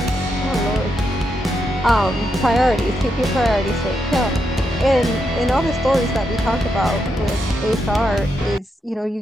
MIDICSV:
0, 0, Header, 1, 6, 480
1, 0, Start_track
1, 0, Tempo, 449438
1, 84, Time_signature, 4, 2, 24, 8
1, 9162, End_track
2, 0, Start_track
2, 0, Title_t, "Lead electric guitar"
2, 0, Program_c, 0, 29
2, 0, Note_on_c, 0, 78, 103
2, 273, Note_off_c, 0, 78, 0
2, 315, Note_on_c, 0, 78, 93
2, 767, Note_off_c, 0, 78, 0
2, 1036, Note_on_c, 0, 80, 94
2, 1487, Note_off_c, 0, 80, 0
2, 1548, Note_on_c, 0, 78, 82
2, 1984, Note_off_c, 0, 78, 0
2, 2018, Note_on_c, 0, 82, 95
2, 2930, Note_off_c, 0, 82, 0
2, 3471, Note_on_c, 0, 73, 86
2, 3683, Note_off_c, 0, 73, 0
2, 3706, Note_on_c, 0, 71, 86
2, 4187, Note_on_c, 0, 73, 94
2, 4190, Note_off_c, 0, 71, 0
2, 4882, Note_off_c, 0, 73, 0
2, 4895, Note_on_c, 0, 73, 99
2, 5226, Note_off_c, 0, 73, 0
2, 5284, Note_on_c, 0, 75, 87
2, 5378, Note_off_c, 0, 75, 0
2, 5406, Note_on_c, 0, 76, 99
2, 5879, Note_off_c, 0, 76, 0
2, 5893, Note_on_c, 0, 76, 97
2, 7505, Note_off_c, 0, 76, 0
2, 9162, End_track
3, 0, Start_track
3, 0, Title_t, "Distorted electric guitar"
3, 0, Program_c, 1, 30
3, 7773, Note_on_c, 1, 42, 94
3, 7779, Note_on_c, 1, 49, 96
3, 7781, Note_on_c, 1, 54, 108
3, 8001, Note_off_c, 1, 42, 0
3, 8003, Note_off_c, 1, 49, 0
3, 8004, Note_off_c, 1, 54, 0
3, 8007, Note_on_c, 1, 48, 96
3, 8008, Note_on_c, 1, 55, 101
3, 8012, Note_on_c, 1, 60, 100
3, 8238, Note_off_c, 1, 48, 0
3, 8239, Note_off_c, 1, 55, 0
3, 8240, Note_off_c, 1, 60, 0
3, 8248, Note_on_c, 1, 42, 67
3, 8259, Note_on_c, 1, 49, 66
3, 8437, Note_off_c, 1, 42, 0
3, 8443, Note_off_c, 1, 49, 0
3, 8474, Note_on_c, 1, 42, 91
3, 8482, Note_on_c, 1, 49, 104
3, 8488, Note_on_c, 1, 54, 109
3, 8700, Note_off_c, 1, 42, 0
3, 8710, Note_off_c, 1, 49, 0
3, 8713, Note_on_c, 1, 42, 59
3, 8718, Note_off_c, 1, 54, 0
3, 8722, Note_on_c, 1, 49, 66
3, 8910, Note_off_c, 1, 42, 0
3, 8914, Note_off_c, 1, 49, 0
3, 8949, Note_on_c, 1, 47, 91
3, 8955, Note_on_c, 1, 54, 93
3, 8960, Note_on_c, 1, 59, 109
3, 9162, Note_off_c, 1, 47, 0
3, 9162, Note_off_c, 1, 54, 0
3, 9162, Note_off_c, 1, 59, 0
3, 9162, End_track
4, 0, Start_track
4, 0, Title_t, "Distorted electric guitar"
4, 0, Program_c, 2, 30
4, 85, Note_on_c, 2, 42, 91
4, 89, Note_on_c, 2, 54, 94
4, 90, Note_on_c, 2, 49, 100
4, 322, Note_off_c, 2, 49, 0
4, 323, Note_off_c, 2, 42, 0
4, 328, Note_off_c, 2, 54, 0
4, 328, Note_on_c, 2, 42, 80
4, 333, Note_on_c, 2, 54, 90
4, 335, Note_on_c, 2, 49, 80
4, 565, Note_off_c, 2, 49, 0
4, 572, Note_off_c, 2, 42, 0
4, 576, Note_on_c, 2, 42, 85
4, 578, Note_on_c, 2, 49, 101
4, 582, Note_off_c, 2, 54, 0
4, 586, Note_on_c, 2, 54, 85
4, 799, Note_off_c, 2, 49, 0
4, 802, Note_off_c, 2, 42, 0
4, 805, Note_off_c, 2, 54, 0
4, 812, Note_on_c, 2, 49, 90
4, 815, Note_on_c, 2, 42, 77
4, 817, Note_on_c, 2, 54, 101
4, 1046, Note_off_c, 2, 42, 0
4, 1052, Note_off_c, 2, 49, 0
4, 1058, Note_off_c, 2, 54, 0
4, 1059, Note_on_c, 2, 42, 84
4, 1064, Note_on_c, 2, 49, 109
4, 1071, Note_on_c, 2, 54, 101
4, 1291, Note_off_c, 2, 49, 0
4, 1292, Note_off_c, 2, 42, 0
4, 1301, Note_off_c, 2, 54, 0
4, 1304, Note_on_c, 2, 49, 82
4, 1305, Note_on_c, 2, 42, 83
4, 1314, Note_on_c, 2, 54, 100
4, 1528, Note_off_c, 2, 42, 0
4, 1536, Note_off_c, 2, 49, 0
4, 1536, Note_off_c, 2, 54, 0
4, 1540, Note_on_c, 2, 42, 84
4, 1549, Note_on_c, 2, 49, 97
4, 1549, Note_on_c, 2, 54, 94
4, 1766, Note_off_c, 2, 42, 0
4, 1772, Note_off_c, 2, 49, 0
4, 1773, Note_off_c, 2, 54, 0
4, 1779, Note_on_c, 2, 42, 72
4, 1785, Note_on_c, 2, 49, 81
4, 1786, Note_on_c, 2, 54, 85
4, 2005, Note_off_c, 2, 42, 0
4, 2008, Note_off_c, 2, 49, 0
4, 2009, Note_off_c, 2, 54, 0
4, 2017, Note_on_c, 2, 42, 91
4, 2020, Note_on_c, 2, 49, 94
4, 2022, Note_on_c, 2, 54, 118
4, 2242, Note_off_c, 2, 42, 0
4, 2247, Note_off_c, 2, 49, 0
4, 2255, Note_on_c, 2, 42, 78
4, 2258, Note_off_c, 2, 54, 0
4, 2260, Note_on_c, 2, 49, 85
4, 2270, Note_on_c, 2, 54, 92
4, 2481, Note_off_c, 2, 42, 0
4, 2483, Note_off_c, 2, 49, 0
4, 2492, Note_off_c, 2, 54, 0
4, 2494, Note_on_c, 2, 42, 96
4, 2496, Note_on_c, 2, 49, 94
4, 2505, Note_on_c, 2, 54, 93
4, 2724, Note_off_c, 2, 42, 0
4, 2727, Note_off_c, 2, 49, 0
4, 2737, Note_on_c, 2, 42, 88
4, 2738, Note_off_c, 2, 54, 0
4, 2740, Note_on_c, 2, 49, 89
4, 2751, Note_on_c, 2, 54, 90
4, 2961, Note_off_c, 2, 42, 0
4, 2965, Note_off_c, 2, 49, 0
4, 2973, Note_off_c, 2, 54, 0
4, 2974, Note_on_c, 2, 42, 95
4, 2978, Note_on_c, 2, 49, 95
4, 2986, Note_on_c, 2, 54, 116
4, 3201, Note_off_c, 2, 42, 0
4, 3204, Note_off_c, 2, 49, 0
4, 3205, Note_off_c, 2, 54, 0
4, 3214, Note_on_c, 2, 42, 78
4, 3216, Note_on_c, 2, 49, 93
4, 3218, Note_on_c, 2, 54, 91
4, 3437, Note_off_c, 2, 42, 0
4, 3442, Note_off_c, 2, 49, 0
4, 3446, Note_off_c, 2, 54, 0
4, 3449, Note_on_c, 2, 42, 73
4, 3455, Note_on_c, 2, 49, 92
4, 3458, Note_on_c, 2, 54, 100
4, 3674, Note_off_c, 2, 42, 0
4, 3676, Note_off_c, 2, 49, 0
4, 3678, Note_off_c, 2, 54, 0
4, 3698, Note_on_c, 2, 40, 91
4, 3703, Note_on_c, 2, 47, 108
4, 3705, Note_on_c, 2, 52, 107
4, 3921, Note_off_c, 2, 47, 0
4, 3928, Note_off_c, 2, 40, 0
4, 3932, Note_on_c, 2, 40, 91
4, 3933, Note_off_c, 2, 52, 0
4, 3933, Note_on_c, 2, 47, 98
4, 3937, Note_on_c, 2, 52, 107
4, 4174, Note_off_c, 2, 47, 0
4, 4178, Note_off_c, 2, 40, 0
4, 4183, Note_on_c, 2, 40, 86
4, 4187, Note_on_c, 2, 47, 96
4, 4189, Note_off_c, 2, 52, 0
4, 4193, Note_on_c, 2, 52, 87
4, 4412, Note_off_c, 2, 47, 0
4, 4413, Note_off_c, 2, 40, 0
4, 4417, Note_on_c, 2, 40, 91
4, 4422, Note_off_c, 2, 52, 0
4, 4425, Note_on_c, 2, 47, 80
4, 4426, Note_on_c, 2, 52, 97
4, 4648, Note_off_c, 2, 47, 0
4, 4651, Note_off_c, 2, 40, 0
4, 4655, Note_on_c, 2, 40, 83
4, 4660, Note_off_c, 2, 52, 0
4, 4661, Note_on_c, 2, 47, 91
4, 4665, Note_on_c, 2, 52, 100
4, 4892, Note_off_c, 2, 40, 0
4, 4893, Note_off_c, 2, 47, 0
4, 4898, Note_off_c, 2, 52, 0
4, 4904, Note_on_c, 2, 40, 98
4, 4906, Note_on_c, 2, 47, 95
4, 4911, Note_on_c, 2, 52, 106
4, 5119, Note_off_c, 2, 40, 0
4, 5127, Note_off_c, 2, 47, 0
4, 5132, Note_off_c, 2, 52, 0
4, 5132, Note_on_c, 2, 40, 91
4, 5140, Note_on_c, 2, 47, 88
4, 5145, Note_on_c, 2, 52, 90
4, 5348, Note_off_c, 2, 40, 0
4, 5353, Note_off_c, 2, 47, 0
4, 5359, Note_off_c, 2, 52, 0
4, 5361, Note_on_c, 2, 40, 83
4, 5366, Note_on_c, 2, 47, 84
4, 5372, Note_on_c, 2, 52, 105
4, 5595, Note_off_c, 2, 40, 0
4, 5600, Note_off_c, 2, 47, 0
4, 5602, Note_off_c, 2, 52, 0
4, 5608, Note_on_c, 2, 40, 79
4, 5613, Note_on_c, 2, 47, 73
4, 5615, Note_on_c, 2, 52, 86
4, 5830, Note_off_c, 2, 40, 0
4, 5839, Note_off_c, 2, 52, 0
4, 5840, Note_off_c, 2, 47, 0
4, 5843, Note_on_c, 2, 40, 87
4, 5852, Note_on_c, 2, 52, 106
4, 5853, Note_on_c, 2, 47, 93
4, 6082, Note_off_c, 2, 40, 0
4, 6087, Note_off_c, 2, 52, 0
4, 6089, Note_off_c, 2, 47, 0
4, 6095, Note_on_c, 2, 40, 85
4, 6100, Note_on_c, 2, 52, 102
4, 6102, Note_on_c, 2, 47, 83
4, 6317, Note_off_c, 2, 40, 0
4, 6324, Note_off_c, 2, 52, 0
4, 6327, Note_off_c, 2, 47, 0
4, 6330, Note_on_c, 2, 40, 83
4, 6337, Note_on_c, 2, 52, 95
4, 6340, Note_on_c, 2, 47, 99
4, 6553, Note_off_c, 2, 40, 0
4, 6555, Note_off_c, 2, 47, 0
4, 6557, Note_off_c, 2, 52, 0
4, 6566, Note_on_c, 2, 40, 93
4, 6568, Note_on_c, 2, 47, 84
4, 6570, Note_on_c, 2, 52, 97
4, 6796, Note_off_c, 2, 40, 0
4, 6796, Note_off_c, 2, 47, 0
4, 6803, Note_off_c, 2, 52, 0
4, 6809, Note_on_c, 2, 40, 99
4, 6809, Note_on_c, 2, 47, 99
4, 6816, Note_on_c, 2, 52, 95
4, 7047, Note_off_c, 2, 40, 0
4, 7053, Note_off_c, 2, 52, 0
4, 7055, Note_off_c, 2, 47, 0
4, 7060, Note_on_c, 2, 40, 87
4, 7066, Note_on_c, 2, 52, 96
4, 7068, Note_on_c, 2, 47, 91
4, 7277, Note_off_c, 2, 40, 0
4, 7286, Note_off_c, 2, 52, 0
4, 7290, Note_on_c, 2, 40, 76
4, 7292, Note_off_c, 2, 47, 0
4, 7299, Note_on_c, 2, 52, 84
4, 7305, Note_on_c, 2, 47, 84
4, 7519, Note_off_c, 2, 40, 0
4, 7520, Note_off_c, 2, 47, 0
4, 7529, Note_off_c, 2, 52, 0
4, 7532, Note_on_c, 2, 40, 74
4, 7533, Note_on_c, 2, 47, 80
4, 7542, Note_on_c, 2, 52, 88
4, 7753, Note_off_c, 2, 40, 0
4, 7754, Note_off_c, 2, 47, 0
4, 7758, Note_off_c, 2, 52, 0
4, 9162, End_track
5, 0, Start_track
5, 0, Title_t, "Fingered electric bass"
5, 0, Program_c, 3, 33
5, 97, Note_on_c, 3, 30, 90
5, 322, Note_off_c, 3, 30, 0
5, 327, Note_on_c, 3, 30, 69
5, 557, Note_off_c, 3, 30, 0
5, 578, Note_on_c, 3, 30, 81
5, 803, Note_off_c, 3, 30, 0
5, 809, Note_on_c, 3, 30, 80
5, 1038, Note_off_c, 3, 30, 0
5, 1060, Note_on_c, 3, 30, 95
5, 1515, Note_off_c, 3, 30, 0
5, 1545, Note_on_c, 3, 30, 92
5, 1767, Note_off_c, 3, 30, 0
5, 1780, Note_on_c, 3, 30, 95
5, 2004, Note_off_c, 3, 30, 0
5, 2028, Note_on_c, 3, 30, 93
5, 2243, Note_off_c, 3, 30, 0
5, 2250, Note_on_c, 3, 30, 80
5, 2473, Note_off_c, 3, 30, 0
5, 2480, Note_on_c, 3, 30, 86
5, 2714, Note_off_c, 3, 30, 0
5, 2736, Note_on_c, 3, 30, 83
5, 2963, Note_off_c, 3, 30, 0
5, 2981, Note_on_c, 3, 30, 88
5, 3435, Note_off_c, 3, 30, 0
5, 3455, Note_on_c, 3, 30, 97
5, 3682, Note_off_c, 3, 30, 0
5, 3695, Note_on_c, 3, 28, 88
5, 3922, Note_off_c, 3, 28, 0
5, 3931, Note_on_c, 3, 28, 105
5, 4154, Note_off_c, 3, 28, 0
5, 4160, Note_on_c, 3, 28, 82
5, 4394, Note_off_c, 3, 28, 0
5, 4427, Note_on_c, 3, 28, 84
5, 4648, Note_off_c, 3, 28, 0
5, 4659, Note_on_c, 3, 28, 85
5, 4884, Note_off_c, 3, 28, 0
5, 4899, Note_on_c, 3, 28, 104
5, 5354, Note_off_c, 3, 28, 0
5, 5370, Note_on_c, 3, 28, 94
5, 5599, Note_off_c, 3, 28, 0
5, 5614, Note_on_c, 3, 28, 92
5, 5840, Note_off_c, 3, 28, 0
5, 5859, Note_on_c, 3, 28, 105
5, 6083, Note_off_c, 3, 28, 0
5, 6097, Note_on_c, 3, 28, 78
5, 6322, Note_off_c, 3, 28, 0
5, 6332, Note_on_c, 3, 28, 92
5, 6560, Note_off_c, 3, 28, 0
5, 6580, Note_on_c, 3, 28, 88
5, 6803, Note_off_c, 3, 28, 0
5, 6821, Note_on_c, 3, 28, 90
5, 7274, Note_off_c, 3, 28, 0
5, 7297, Note_on_c, 3, 28, 97
5, 7522, Note_off_c, 3, 28, 0
5, 7541, Note_on_c, 3, 28, 91
5, 7763, Note_off_c, 3, 28, 0
5, 7782, Note_on_c, 3, 30, 101
5, 7996, Note_off_c, 3, 30, 0
5, 8017, Note_on_c, 3, 36, 81
5, 8233, Note_off_c, 3, 36, 0
5, 8258, Note_on_c, 3, 30, 79
5, 8474, Note_off_c, 3, 30, 0
5, 8493, Note_on_c, 3, 30, 85
5, 8711, Note_off_c, 3, 30, 0
5, 8737, Note_on_c, 3, 30, 77
5, 8953, Note_off_c, 3, 30, 0
5, 8979, Note_on_c, 3, 35, 107
5, 9162, Note_off_c, 3, 35, 0
5, 9162, End_track
6, 0, Start_track
6, 0, Title_t, "Drums"
6, 83, Note_on_c, 9, 49, 97
6, 83, Note_on_c, 9, 57, 61
6, 89, Note_on_c, 9, 36, 115
6, 190, Note_off_c, 9, 49, 0
6, 190, Note_off_c, 9, 57, 0
6, 195, Note_off_c, 9, 36, 0
6, 574, Note_on_c, 9, 57, 63
6, 579, Note_on_c, 9, 38, 118
6, 681, Note_off_c, 9, 57, 0
6, 685, Note_off_c, 9, 38, 0
6, 812, Note_on_c, 9, 36, 82
6, 919, Note_off_c, 9, 36, 0
6, 1053, Note_on_c, 9, 57, 63
6, 1054, Note_on_c, 9, 36, 109
6, 1160, Note_off_c, 9, 57, 0
6, 1161, Note_off_c, 9, 36, 0
6, 1296, Note_on_c, 9, 36, 85
6, 1403, Note_off_c, 9, 36, 0
6, 1545, Note_on_c, 9, 57, 55
6, 1549, Note_on_c, 9, 38, 111
6, 1652, Note_off_c, 9, 57, 0
6, 1656, Note_off_c, 9, 38, 0
6, 2019, Note_on_c, 9, 36, 114
6, 2022, Note_on_c, 9, 57, 60
6, 2126, Note_off_c, 9, 36, 0
6, 2129, Note_off_c, 9, 57, 0
6, 2497, Note_on_c, 9, 57, 62
6, 2501, Note_on_c, 9, 38, 117
6, 2604, Note_off_c, 9, 57, 0
6, 2608, Note_off_c, 9, 38, 0
6, 2736, Note_on_c, 9, 36, 92
6, 2843, Note_off_c, 9, 36, 0
6, 2976, Note_on_c, 9, 36, 110
6, 2976, Note_on_c, 9, 57, 63
6, 3083, Note_off_c, 9, 36, 0
6, 3083, Note_off_c, 9, 57, 0
6, 3216, Note_on_c, 9, 36, 93
6, 3323, Note_off_c, 9, 36, 0
6, 3452, Note_on_c, 9, 57, 58
6, 3456, Note_on_c, 9, 38, 100
6, 3558, Note_off_c, 9, 57, 0
6, 3563, Note_off_c, 9, 38, 0
6, 3693, Note_on_c, 9, 36, 104
6, 3800, Note_off_c, 9, 36, 0
6, 3928, Note_on_c, 9, 57, 58
6, 4035, Note_off_c, 9, 57, 0
6, 4408, Note_on_c, 9, 57, 65
6, 4412, Note_on_c, 9, 38, 124
6, 4514, Note_off_c, 9, 57, 0
6, 4519, Note_off_c, 9, 38, 0
6, 4653, Note_on_c, 9, 36, 95
6, 4759, Note_off_c, 9, 36, 0
6, 4883, Note_on_c, 9, 57, 66
6, 4893, Note_on_c, 9, 36, 117
6, 4989, Note_off_c, 9, 57, 0
6, 5000, Note_off_c, 9, 36, 0
6, 5134, Note_on_c, 9, 36, 83
6, 5241, Note_off_c, 9, 36, 0
6, 5370, Note_on_c, 9, 57, 59
6, 5375, Note_on_c, 9, 38, 110
6, 5477, Note_off_c, 9, 57, 0
6, 5482, Note_off_c, 9, 38, 0
6, 5860, Note_on_c, 9, 36, 115
6, 5863, Note_on_c, 9, 57, 57
6, 5967, Note_off_c, 9, 36, 0
6, 5970, Note_off_c, 9, 57, 0
6, 6345, Note_on_c, 9, 57, 60
6, 6349, Note_on_c, 9, 38, 111
6, 6452, Note_off_c, 9, 57, 0
6, 6456, Note_off_c, 9, 38, 0
6, 6578, Note_on_c, 9, 36, 86
6, 6685, Note_off_c, 9, 36, 0
6, 6821, Note_on_c, 9, 36, 113
6, 6827, Note_on_c, 9, 57, 59
6, 6927, Note_off_c, 9, 36, 0
6, 6933, Note_off_c, 9, 57, 0
6, 7061, Note_on_c, 9, 36, 84
6, 7168, Note_off_c, 9, 36, 0
6, 7310, Note_on_c, 9, 38, 69
6, 7417, Note_off_c, 9, 38, 0
6, 7538, Note_on_c, 9, 45, 81
6, 7645, Note_off_c, 9, 45, 0
6, 7659, Note_on_c, 9, 43, 84
6, 7766, Note_off_c, 9, 43, 0
6, 7777, Note_on_c, 9, 36, 95
6, 7782, Note_on_c, 9, 49, 122
6, 7782, Note_on_c, 9, 57, 65
6, 7884, Note_off_c, 9, 36, 0
6, 7889, Note_off_c, 9, 49, 0
6, 7889, Note_off_c, 9, 57, 0
6, 7902, Note_on_c, 9, 38, 33
6, 8009, Note_off_c, 9, 38, 0
6, 8015, Note_on_c, 9, 36, 92
6, 8122, Note_off_c, 9, 36, 0
6, 8253, Note_on_c, 9, 57, 69
6, 8257, Note_on_c, 9, 38, 109
6, 8359, Note_off_c, 9, 57, 0
6, 8364, Note_off_c, 9, 38, 0
6, 8493, Note_on_c, 9, 36, 113
6, 8600, Note_off_c, 9, 36, 0
6, 8729, Note_on_c, 9, 57, 69
6, 8732, Note_on_c, 9, 36, 94
6, 8836, Note_off_c, 9, 57, 0
6, 8839, Note_off_c, 9, 36, 0
6, 9162, End_track
0, 0, End_of_file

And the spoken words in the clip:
Oh Lord, um, priorities. Keep your priorities straight. No, in in all the stories that we talked about with HR, is you know you